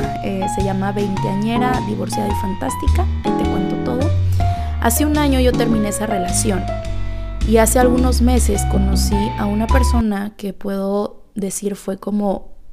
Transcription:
0.02 0.58 A#2 medium
0.02 0.43 F5 medium
0.02 ride soft
0.42 1.12 G#5 medium
0.59 1.14 B2 medium
0.59 hi-hat pedal medium
0.59 ride medium
0.99 snare soft
0.99 ride soft
1.15 1.52 C#3 medium
1.15 1.53 A#5 medium
1.15 ride medium
1.55 1.72 C#3 medium
1.55 1.72 G#3 medium
1.55 1.72 A#3 medium
1.55 1.72 F4 medium
1.55 1.72 B5 medium
1.55 muted upright bass stroke soft
1.72 2.28 A#2 medium
1.72 1.81 A#5 medium
1.72 hi-hat pedal medium
1.72 ride medium
2.12 2.31 G#5 medium
2.12 ride soft
2.29 2.85 F2 medium
2.29 2.70 A#5 medium
2.29 ride soft
2.68 3.22 B5 medium
2.86 3.23 D#2 medium
2.86 hi-hat pedal medium
2.86 ride medium
3.25 3.97 E3 medium
3.25 3.97 G#3 medium
3.25 3.98 D4 medium
3.25 3.98 F#4 medium
3.25 3.42 G#5 medium
3.25 muted upright bass stroke soft
3.25 ride soft
3.43 3.99 E2 medium
3.43 3.96 F#5 medium
3.43 ride medium
4.00 4.55 F#2 medium
4.00 4.09 D5 medium
4.00 hi-hat pedal soft
4.00 ride medium
4.40 4.98 F5 medium
4.40 kick medium
4.40 ride medium
4.57 5.12 D#2 medium
4.97 5.50 D#5 medium
5.14 5.50 C#2 medium
5.14 hi-hat pedal medium
5.14 ride medium
5.52 5.69 D#3 medium
5.52 5.69 A#3 soft
5.52 5.70 C#4 medium
5.52 5.70 F#4 medium
5.52 muted upright bass stroke soft
5.52 ride medium
5.71 6.26 A#1 medium
5.71 6.08 C#5 medium
6.11 6.69 F5 medium
6.28 6.83 G#1 medium
6.28 hi-hat pedal soft
6.28 ride medium
6.68 8.52 E5 medium
6.68 ride soft
6.84 7.40 F#1 medium
6.84 ride soft
7.41 7.97 A#1 medium
7.41 hi-hat pedal soft
7.41 ride medium
7.81 7.97 E3 medium
7.81 7.97 A#3 soft
7.81 7.97 C#4 soft
7.81 7.98 F#4 medium
7.81 ride soft
7.98 8.53 C#2 medium
7.98 ride medium
8.37 ride medium
8.54 9.10 C2 medium
8.54 9.14 F#5 medium
8.54 hi-hat pedal soft
8.74 high tom soft
8.93 high tom medium
9.12 9.67 B1 medium
9.12 9.71 A5 medium
9.12 kick medium
9.12 crash medium
9.68 10.01 C#2 medium
9.68 10.01 B5 medium
9.68 hi-hat pedal soft
9.68 ride medium

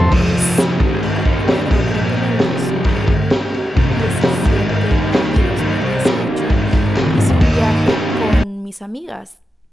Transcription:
0.00 0.10 F3 loud
0.00 0.12 A4 medium
0.00 0.13 C5 loud
0.00 floor tom medium
0.10 0.78 F2 medium
0.10 0.79 C3 loud
0.10 0.79 F3 loud
0.10 kick loud
0.10 crash loud
0.10 crash medium
0.36 crash medium
0.57 snare loud
0.57 crash medium
0.78 1.24 G#2 medium
0.78 1.24 D#3 loud
0.78 1.25 G#3 loud
0.78 kick loud
0.78 crash medium
1.03 crash medium
1.25 1.71 D#3 loud
1.25 1.71 A#3 medium
1.25 1.72 D#4 loud
1.25 kick medium
1.25 crash medium
1.48 snare loud
1.48 crash medium
1.71 2.39 A#2 medium
1.71 2.39 F3 loud
1.71 2.40 A#3 loud
1.71 kick loud
1.71 crash loud
1.94 crash medium
2.06 snare soft
2.17 crash medium
2.39 2.85 F2 loud
2.39 2.86 C3 loud
2.39 2.86 F3 loud
2.39 snare loud
2.39 crash medium
2.62 crash medium
2.84 3.08 G#2 medium
2.84 3.08 D#3 loud
2.84 3.09 G#3 loud
2.84 kick medium
2.84 crash medium
3.07 kick medium
3.07 crash medium
3.30 snare loud
3.30 crash medium
3.54 crash medium
3.76 4.44 F2 loud
3.76 4.45 C3 loud
3.76 4.45 F3 loud
3.76 kick loud
3.76 crash medium
3.90 snare soft
3.99 crash medium
4.22 snare loud
4.22 clap loud
4.22 crash medium
4.44 4.90 G#2 loud
4.44 4.89 D#3 loud
4.44 4.91 G#3 loud
4.44 kick loud
4.44 crash medium
4.69 crash medium
4.91 5.36 D#3 loud
4.91 5.36 A#3 medium
4.91 5.36 D#4 loud
4.91 kick medium
4.91 crash medium
5.14 snare loud
5.14 clap medium
5.14 crash medium
5.36 5.59 A#2 medium
5.36 5.59 F3 medium
5.36 5.59 A#3 loud
5.36 kick loud
5.36 crash medium
5.58 5.81 D#3 loud
5.58 5.82 A#3 loud
5.58 5.82 D#4 loud
5.58 crash medium
5.81 6.04 C3 loud
5.81 6.05 G3 medium
5.81 6.05 C4 loud
5.81 crash medium
6.04 6.27 A#2 loud
6.04 6.27 F3 loud
6.04 6.27 A#3 loud
6.04 snare loud
6.04 clap loud
6.04 crash medium
6.27 6.49 D#3 medium
6.27 6.50 A#3 loud
6.27 6.50 D#4 loud
6.27 crash medium
6.49 6.95 G#2 medium
6.49 6.96 D#3 loud
6.49 6.96 G#3 loud
6.49 kick medium
6.49 crash medium
6.72 kick medium
6.72 clap medium
6.72 crash medium
6.95 7.41 F2 loud
6.95 7.41 C3 loud
6.95 7.42 F3 loud
6.95 snare medium
6.95 clap loud
7.07 high tom medium
7.18 mid tom loud
7.30 floor tom loud
7.41 7.87 D#3 loud
7.41 7.87 A#3 loud
7.41 7.88 D#4 loud
7.41 kick loud
7.41 crash loud
7.64 crash medium
7.87 8.09 D#3 medium
7.87 8.10 A#3 medium
7.87 8.10 D#4 loud
7.87 snare loud
7.87 crash loud
8.10 8.31 D#3 medium
8.10 8.32 A#3 loud
8.10 8.33 D#4 loud
8.10 crash medium
8.33 8.44 D#3 loud
8.33 8.44 A#3 loud
8.33 8.44 D#4 loud
8.33 kick loud
8.33 crash medium

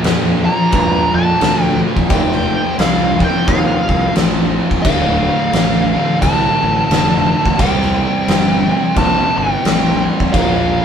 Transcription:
0.00 0.45 F2 medium
0.00 0.43 A#2 loud
0.00 0.47 F3 loud
0.00 0.44 A#3 medium
0.04 snare loud
0.04 crash medium
0.45 1.40 A#2 medium
0.45 1.43 F3 medium
0.45 1.40 A#3 medium
0.45 1.16 A#5 loud
0.72 0.98 G2 loud
0.72 kick loud
0.72 crash medium
1.14 1.31 F2 medium
1.14 1.63 A5 loud
1.41 1.83 D2 medium
1.41 2.09 A#2 medium
1.41 2.11 F3 medium
1.41 2.10 A#3 loud
1.41 snare loud
1.41 crash medium
1.63 1.79 G5 loud
1.97 kick medium
2.09 2.52 F1 loud
2.09 3.17 F2 loud
2.09 3.18 C3 loud
2.09 2.75 G5 loud
2.09 kick loud
2.09 crash medium
2.13 3.18 F3 loud
2.32 snare soft
2.78 3.20 C2 medium
2.78 3.22 F5 loud
2.78 snare loud
2.78 crash medium
3.18 4.15 C3 medium
3.18 4.14 F3 medium
3.18 3.49 G5 medium
3.18 kick medium
3.23 4.14 F2 medium
3.48 3.73 D#2 medium
3.48 4.13 F5 medium
3.48 kick loud
3.48 crash medium
3.89 4.06 C2 loud
3.89 kick medium
4.16 4.58 A1 medium
4.16 4.83 F2 medium
4.16 4.84 C3 medium
4.16 4.85 F3 medium
4.16 snare loud
4.16 crash medium
4.71 kick medium
4.82 5.27 D1 loud
4.82 5.92 D2 loud
4.82 5.93 A2 loud
4.82 6.17 F5 loud
4.82 kick loud
4.82 crash medium
4.87 5.92 D3 loud
5.52 5.95 A1 medium
5.52 snare loud
5.52 crash medium
5.94 6.89 D2 medium
5.94 6.90 A2 medium
5.94 6.89 D3 medium
6.22 6.47 C2 medium
6.22 7.60 A5 loud
6.22 kick loud
6.22 crash medium
6.63 6.80 A1 loud
6.89 7.31 F1 medium
6.89 7.57 D2 medium
6.89 7.58 A2 medium
6.89 snare loud
6.89 crash medium
6.94 7.59 D3 loud
7.46 kick medium
7.58 8.01 C2 loud
7.58 8.66 C3 loud
7.58 8.67 G3 loud
7.58 8.97 G5 loud
7.58 kick loud
7.58 crash medium
7.62 8.67 C4 loud
7.82 snare soft
8.28 8.70 G1 medium
8.28 snare loud
8.28 crash medium
8.68 9.64 G3 medium
8.68 9.63 C4 medium
8.72 9.63 C3 medium
8.96 9.22 A#1 loud
8.96 9.37 A5 loud
8.96 kick loud
8.96 crash medium
9.37 9.54 G1 medium
9.37 10.03 G5 medium
9.64 10.07 A1 medium
9.64 10.32 C3 medium
9.64 10.33 G3 medium
9.64 snare loud
9.64 crash medium
9.68 10.34 C4 loud
10.20 kick medium
10.32 10.76 A#1 loud
10.32 10.85 A#2 loud
10.32 10.85 F3 loud
10.32 10.85 F5 loud
10.32 kick loud
10.32 crash medium
10.37 10.85 A#3 loud

